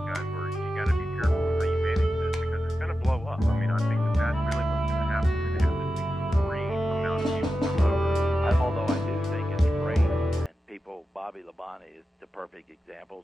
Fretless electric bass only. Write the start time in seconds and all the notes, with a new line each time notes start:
Already playing: G1
0.87 F#1
1.24 E1
1.97 E1
3.06 G1
3.43 A1
4.15 C#2
5.23 E1
5.61 F#1
6.33 F#1
7.44 F#1
7.79 E1
8.52 G1
9.60 F#1
9.97 E1